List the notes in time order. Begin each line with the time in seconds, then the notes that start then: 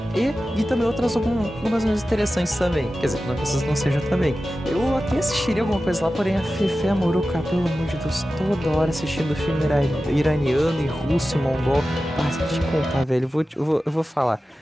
Already playing: A2 E3
0.04 A1 B4
0.14 E4 C#5, snare, closed hi-hat
0.26 A1
0.37 E3 A4, kick, closed hi-hat
0.47 E2 C#5
0.58 A2 A4, closed hi-hat
0.78 G#1 G#2 B4, closed hi-hat
0.91 C#5
1.00 E2 F#2 A4, snare, closed hi-hat
1.22 E1 E2 B4, kick, closed hi-hat
1.35 G#4
1.43 E3 C#5, closed hi-hat
1.55 E1
1.65 D#4 B4, snare, closed hi-hat
1.76 E1 G#4
1.86 E3 D#5, kick, closed hi-hat
1.97 B1
2.08 A3 C#5, kick, closed hi-hat
2.19 B3 D#5
2.29 D#2 D#4 B4, closed hi-hat
2.50 B1 B3 G#4, snare, closed hi-hat
2.62 B4
2.72 F#1 F#2 B4, kick, closed hi-hat
2.94 F#3 C#5, closed hi-hat
3.04 F#1 B4
3.15 B3 C#5, snare, closed hi-hat
3.27 F#1
3.37 F#3 A4, kick, snare, closed hi-hat
3.48 C#2 C#5
3.58 A3 A4, closed hi-hat
3.80 E1 B3 B4, closed hi-hat
3.91 C#5
4.01 C#2 A3 A4, closed hi-hat
4.23 F#1 F#2 B4, kick, closed hi-hat
4.34 A4
4.44 F#3 C#5, snare, closed hi-hat
4.56 F#1
4.66 B3 B4, snare, closed hi-hat
4.75 F#1 D4 A4
4.86 F#3 D5, kick, closed hi-hat
4.99 A1
5.07 B3 C#5, kick, snare, closed hi-hat
5.19 D5
5.29 B1 D4 B4, closed hi-hat
5.50 E2 B3 G#4, closed hi-hat
5.61 B4
5.72 A1 A2 B4, kick, closed hi-hat
5.92 E3 C#5, closed hi-hat
6.05 A1 B4
6.15 E4 C#5, snare, closed hi-hat
6.28 A1
6.36 E3 A4, kick, closed hi-hat
6.47 E2 C#5
6.58 A2 A4, closed hi-hat
6.79 G#1 G#2 B4, closed hi-hat
6.91 C#5
7.01 E2 F#2 A4, closed hi-hat
7.22 E1 E2 B4, kick, closed hi-hat
7.35 G#4
7.44 E3 C#5, snare, closed hi-hat
7.56 E1
7.66 D#4 B4, snare, closed hi-hat
7.78 E1 G#4
7.88 E3 D#5, kick, closed hi-hat
8.00 B1
8.09 B3 C#5, kick, snare, closed hi-hat
8.20 D#5
8.29 D#2 D#4 B4, closed hi-hat
8.50 A3 G#4, closed hi-hat
8.55 E1
8.61 B3 B4
8.71 F#1 F#2 B4, kick, closed hi-hat
8.96 F#3 C#5, snare, closed hi-hat
9.06 F#1 B4
9.17 B3 C#5, snare, closed hi-hat
9.30 F#1
9.39 F#3 A4, kick, snare, closed hi-hat
9.49 C#2 C#5
9.60 A2 A4, closed hi-hat
9.82 E1 G#2 B4, snare, closed hi-hat
9.93 C#5
10.03 F#1 F#2 A4, closed hi-hat
10.25 E1 E2 B4, kick, closed hi-hat
10.36 G#4
10.46 E3 C#5, snare
10.57 E1, snare
10.67 D#4 B4, snare
10.78 E1 G#4, high tom
10.88 E3 D#5, high tom
11.00 B1, mid tom
11.10 B3 C#5, kick, mid tom
11.21 D#5, mid tom
11.31 D#2 D#4 B4, mid tom
11.43 floor tom
11.52 B1 B3 G#4, floor tom
11.63 B4, floor tom
11.74 E2 E3 G#3 B3 E4 G#4, kick, crash
11.96 G#3 B3 E4 B4, ride
12.07 D#5
12.18 E2 E3 G#3 B3 E4 E5, snare, ride
12.39 E3 G#3 B3 E4 C#5, kick, snare, ride
12.51 E3 B4
12.61 E2 E3 G#3 B3 E4 C#5, kick, snare, ride
12.82 E2 G#3 B3 E4 D#5, ride
12.94 E2 F#5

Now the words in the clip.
E, e também outras algum, algumas coisas interessantes também. Quer dizer, não que essas não sejam também. Eu até assistiria alguma coisa lá, porém a Fefe amorou, pelo amor de Deus, toda hora assistindo filme irani- iraniano e russo e mongol. Pra te contar, velho, eu vou, eu vou, eu vou falar.